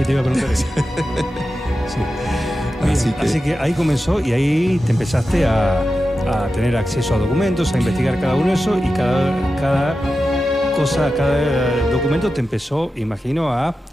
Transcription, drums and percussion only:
0.48 taiko
1.65 taiko
2.25 taiko
2.86 taiko
3.01 taiko mid
3.76 taiko mid
4.06 taiko
4.52 taiko mid
4.67 taiko low-mid
4.82 taiko low-mid
4.97 taiko mid
5.12 taiko low
5.28 concert bass drum, taiko, crash
5.43 taiko mid
6.18 taiko mid
6.47 taiko
6.92 taiko mid
7.07 taiko
7.22 taiko mid
7.37 taiko mid
7.66 taiko
7.81 taiko mid
8.55 taiko mid
8.84 taiko
9.29 taiko mid
9.43 taiko
9.58 taiko mid
9.73 taiko mid
10.03 taiko
10.18 taiko mid
10.91 taiko mid
11.20 taiko
11.65 taiko mid
11.80 taiko
11.94 taiko mid
12.10 taiko mid

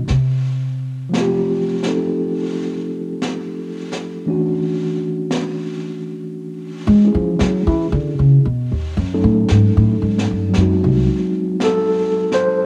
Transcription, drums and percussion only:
0.08 brush sweep, snare
1.14 brush sweep, snare
1.83 snare
2.17 brush sweep
3.22 brush sweep, snare
3.92 snare
4.26 brush sweep
5.31 brush sweep, snare
6.35 brush sweep
7.39 brush sweep, snare
8.43 brush sweep
9.48 brush sweep, snare
10.18 snare
10.54 brush sweep, snare
11.60 brush sweep, snare
12.32 snare

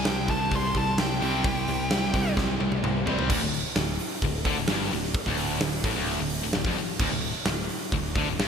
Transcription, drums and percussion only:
0.05 snare, open hi-hat
0.28 kick, open hi-hat
0.51 kick, open hi-hat
0.75 kick, open hi-hat
0.98 snare, open hi-hat
1.22 open hi-hat
1.44 kick, open hi-hat
1.68 open hi-hat
1.91 snare, open hi-hat
2.14 kick, open hi-hat
2.37 kick, snare
2.60 high tom
2.72 high tom
2.84 mid tom
3.07 floor tom
3.19 floor tom
3.30 kick, crash
3.53 open hi-hat
3.76 snare, open hi-hat
3.99 open hi-hat
4.22 kick, open hi-hat
4.45 kick, open hi-hat
4.68 snare, open hi-hat
4.91 open hi-hat
5.03 snare
5.14 kick, open hi-hat
5.26 kick
5.37 open hi-hat
5.61 snare, open hi-hat
5.84 kick, open hi-hat
6.07 open hi-hat
6.30 open hi-hat
6.53 snare, open hi-hat
6.65 kick
6.76 open hi-hat
6.99 kick, crash
7.22 open hi-hat
7.45 snare, open hi-hat
7.69 open hi-hat
7.92 kick, open hi-hat
8.15 kick, open hi-hat
8.39 snare, open hi-hat

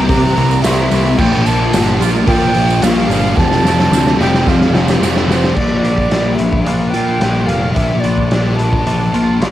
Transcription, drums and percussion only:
0.09 kick, open hi-hat, tambourine
0.36 open hi-hat, tambourine
0.51 tambourine
0.64 snare, open hi-hat, tambourine
0.91 open hi-hat, tambourine
1.06 tambourine
1.18 kick, tambourine, crash
1.33 tambourine
1.46 open hi-hat, tambourine
1.73 snare, open hi-hat, tambourine
1.88 tambourine
2.01 open hi-hat, tambourine
2.16 tambourine
2.27 kick, open hi-hat, tambourine
2.54 open hi-hat, tambourine
2.70 tambourine
2.82 snare, open hi-hat, tambourine
3.10 open hi-hat, tambourine
3.37 kick, snare, tambourine
3.51 snare, tambourine
3.65 snare, tambourine
3.79 snare, tambourine
3.93 snare, tambourine
4.07 snare
4.21 snare
4.34 snare, tambourine
4.47 kick, snare, tambourine
4.61 snare, tambourine
4.75 snare, tambourine
4.88 snare, tambourine
5.03 snare, tambourine
5.16 snare
5.31 snare, tambourine
5.44 snare
5.57 kick, crash
5.84 closed hi-hat
5.98 kick
6.11 snare, closed hi-hat
6.39 closed hi-hat
6.53 kick
6.66 closed hi-hat
6.94 closed hi-hat
7.21 snare, closed hi-hat
7.48 closed hi-hat
7.76 kick, closed hi-hat
8.04 closed hi-hat
8.18 kick
8.31 snare, closed hi-hat
8.59 closed hi-hat
8.73 kick
8.87 closed hi-hat
9.14 closed hi-hat
9.42 snare, closed hi-hat

